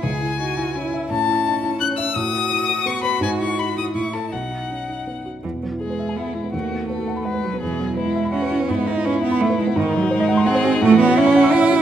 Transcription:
X:1
M:3/4
L:1/16
Q:1/4=168
K:E
V:1 name="Violin"
g8- g2 z2 | a8 f'2 e'2 | d'8 c'2 b2 | g2 c'2 b2 d'2 c'2 a2 |
f8- f2 z2 | z4 G4 E4 | F4 A4 B4 | G4 E4 F4 |
E12 | D8 G4 | F4 E4 C4 |]
V:2 name="Grand piano"
C,,2 E2 D2 E2 C2 e2 | A,,2 E2 D2 E2 C2 e2 | A,,2 F2 E2 F2 B,2 B2 | G,,2 E2 D2 E2 A,,2 [EA]2 |
B,,,2 D2 C2 D2 B,2 F2 | E,, B,, B, E G B e g e G E B, | D,, D, B, F B F f b f B F B, | E,, B,, B, E B E e b e B E B, |
G,, G, B, E B E e b e B E B, | G,, D, D F ^B d f ^b f B F D | A,, E, C F e c f e' f e F2 |]
V:3 name="Cello"
G4 F4 E4 | C12 | F12- | F8 E4 |
D8- D2 z2 | E,2 F,2 G,4 B,2 G,2 | A,8 G,2 F,2 | E,2 F,2 G,4 C4 |
B,2 D2 C2 B,2 A,2 G,2 | D,2 F,2 G,4 ^B,4 | A,2 B,2 C4 E4 |]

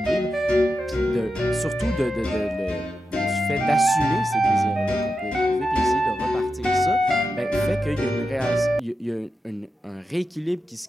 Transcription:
X:1
M:4/4
L:1/8
Q:"Swing" 1/4=136
K:Cdor
V:1 name="Clarinet"
e d2 c B2 d2 | c2 e3 z f2 | g a2 g2 e2 f | ^f a4 z f2 |
f d2 c B2 d2 |]
V:2 name="Steel-string acoustic guitar"
[E,_G,B,F] z [E,G,B,F] z [E,G,B,F] z [E,G,B,F] z | [F,CEA] z [F,CEA] z [F,CEA] z [F,CEA] z | [C,G,B,EG] z [C,G,B,EG] z [C,G,B,EG] z [C,G,B,EG] z | [D,A,C^FA] z [D,A,CFA] z [D,A,CFA] z [D,A,CFA] z |
[D,F,B,DG] z [D,F,B,DG] z [D,F,B,DG] z [D,F,B,DG] z |]
V:3 name="Upright bass" clef=bass
E,,2 D,,2 C,,2 B,,,2 | C,,2 E,, z F,,2 G,,2 | C,2 B,,2 G,,2 E,,2 | D,,2 E,,2 D,,2 ^F,,, z |
G,,,2 _A,,,2 =A,,,2 B,,,2 |]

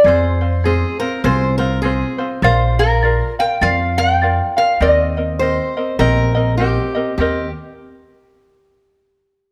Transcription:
X:1
M:4/4
L:1/16
Q:"Swing" 1/4=101
K:Eb
V:1 name="Resonator guitar played with a steel bar"
c6 z8 z2 | c2 B4 g2 f2 g4 f2 | e6 z8 z2 | z16 |]
V:2 name="Steel-string acoustic guitar"
z4 A2 B2 c2 B2 A3 z | z16 | z4 c4 B4 G4 | G2 z12 z2 |]
V:3 name="Ukulele"
[CFAc]2 [CFc]2 [CFAc]2 [CFc]2 [CFAc]2 [CFc]2 [CFAc]2 [CFc]2 | [FBdf]2 [FBf]2 [FBdf]2 [FBf]2 [FBdf]2 [FBf]2 [FBdf]2 [FBf]2 | [CGBe]2 [CBe]2 [CGBe]2 [CBe]2 [CGBe]2 [CBe]2 [CGBe]2 [CBe]2 | [CGBe]2 z12 z2 |]
V:4 name="Upright bass" clef=bass
F,,8 C,,8 | B,,,8 F,,8 | E,,8 B,,,8 | E,,2 z12 z2 |]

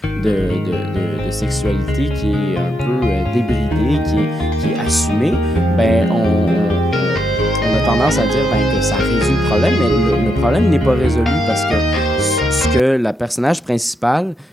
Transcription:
X:1
M:4/4
L:1/16
Q:1/4=131
K:Ab
V:1 name="Lead electric guitar"
z16 | z16 | z16 | z12 B2 c2- |
c2 e4 c8 B2 | A8 z8 | z2 f4 e2 c4 B2 c2 |]
V:2 name="Clean electric guitar"
E,2 A,2 E,2 C2 A,2 C2 A,2 E,2 | A,2 D2 A,2 F2 D2 F2 D2 A,2 | E,2 E2 B,2 F G D E G2 E2 B,2 | F,2 C2 A,2 G2 C2 G2 C2 A,2 |
E,2 A,2 A2 C2 A2 A,2 C2 A,2 | F,2 A,2 F2 D2 F2 A,2 D2 A,2 | E,2 B,2 G2 E2 G2 B,2 E2 B,2 |]
V:3 name="Steel-string acoustic guitar"
z16 | z16 | [E,B,EG]2 [B,EG]2 [E,B,EG]2 [B,EG]2 [E,B,EG]4 [E,B,EG]2 [B,EG]2 | [F,,C,F,A,CG]2 [F,A,CG]2 [F,A,CG]2 [F,A,CG]2 [F,,C,F,A,CG]4 [F,A,CG]4 |
[A,,E,A,CEA]4 [A,CEA]2 [A,CEA]2 [A,CEA]2 [A,CEA]4 [A,CEA]2 | [D,F,A,DA]4 [F,A,DA]2 [A,DA]2 [F,A,DA]2 [A,DA]4 [A,DA]2 | [E,B,EG]4 [E,B,EG]2 [B,EG]2 [E,B,EG]2 [B,EG]4 [B,EG]2 |]
V:4 name="Fingered electric bass" clef=bass
A,,,3 A,,, A,,2 G,,2 A,,2 A,,,2 C,,2 C,,2 | D,,3 D,, D,2 C,2 D,2 D,,2 A,,2 D,,2 | E,,3 E,, E,2 E,,2 E,2 E,,2 G,,2 E,,2 | F,,3 F,, F,2 F,,2 F,2 F,,2 C,2 G,,,2 |
A,,,3 C,,3 A,,,4 C,,2 G,,,2 A,,,2 | D,,3 F,,3 C,,4 D,,2 F,,2 D,,2 | E,,3 G,,3 E,,4 G,,2 D,,2 E,,2 |]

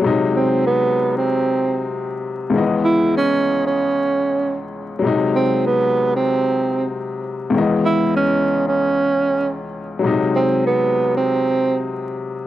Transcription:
X:1
M:4/4
L:1/16
Q:"Swing 16ths" 1/4=96
K:C#m
V:1 name="Tenor saxophone"
z2 ^B,2 =B,3 ^B,4- B, z4 | z2 E2 C3 C6 z3 | z2 ^B,2 =B,3 ^B,4- B, z4 | z2 E2 C3 C6 z3 |
z2 ^B,2 =B,3 ^B,4- B, z4 |]
V:2 name="Upright piano" clef=bass
[^B,,F,G,D]16 | [C,,D,E,G,B,d]16 | [^B,,F,G,D]16 | [C,,D,E,G,B,d]16 |
[^B,,F,G,D]16 |]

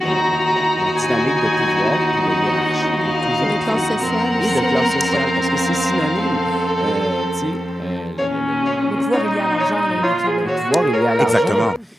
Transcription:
X:1
M:4/4
L:1/16
Q:1/4=61
K:Bbm
V:1 name="Violin"
b4 a4 g4 f3 g | g4 f8 z4 | f2 f2 f2 f2 f2 f2 f2 f2 |]
V:2 name="Violin"
G16 | B8 =A8 | d2 d2 d2 d2 d2 d2 d2 d2 |]
V:3 name="Viola"
E16 | C16 | D4 E4 F A G A B4 |]
V:4 name="Cello" clef=bass
E,,16 | F,,16 | B,,4 B,,4 B,,4 B,,4 |]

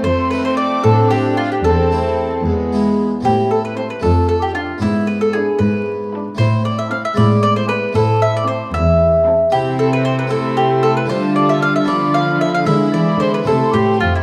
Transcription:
X:1
M:6/8
L:1/16
Q:3/8=76
K:Am
V:1 name="Violin section"
c'2 b c' d'2 a2 g2 f g | a6 z6 | z4 a2 z4 a2 | z4 b2 z4 b2 |
z4 a2 z4 ^g2 | z4 a2 z4 a2 | g6 c'6 | a6 b6 |
b6 c'6 |]
V:2 name="Mandolin"
c2 B c d2 A2 G2 F G | A6 z6 | G2 A B c B A2 A G F2 | E2 B A ^G2 B6 |
c2 d e f e d2 d c B2 | A2 e d c2 e6 | G2 A B c B A2 G2 A B | c2 d e f e d2 f2 e f |
e2 d2 c B A2 G2 F E |]
V:3 name="Violin section"
C12 | C6 B,4 z2 | z4 E2 z4 F2 | z4 E2 z4 E2 |
z4 E2 z4 E2 | z4 E2 z4 E2 | E6 E6 | F6 F6 |
E6 E6 |]
V:4 name="Viola section"
A,6 D6 | C6 ^G,4 z2 | z4 C2 z4 D2 | z4 D2 z4 D2 |
z4 C2 z4 B,2 | z4 C2 z4 C2 | C6 A,6 | G,6 F,6 |
^G,6 A,6 |]
V:5 name="Harpsichord"
z2 [A,C_E]6 [A,CE]4 | z2 [A,CE]4 z2 [^G,B,E]4 | [A,CE]6 [A,DF]6 | [B,DE]12 |
[A,CE]6 [^G,B,E]6 | [A,CE]12 | [CE]6 [CE]6 | [A,DF]6 [B,DF]6 |
[^G,B,E]6 [A,CE]6 |]
V:6 name="Harpsichord" clef=bass
F,,6 A,,6 | E,,6 E,,6 | A,,6 F,,6 | ^G,,6 G,,6 |
A,,6 A,,6 | A,,6 E,,6 | C,12 | D,12 |
D,2 E,2 D,2 C,2 A,,2 F,,2 |]
V:7 name="Cello section" clef=bass
F,,6 A,,6 | E,,6 E,,6 | A,,6 F,,6 | ^G,,6 G,,6 |
A,,6 A,,6 | A,,6 E,,6 | C,12 | D,12 |
D,2 E,2 D,2 C,2 A,,2 F,,2 |]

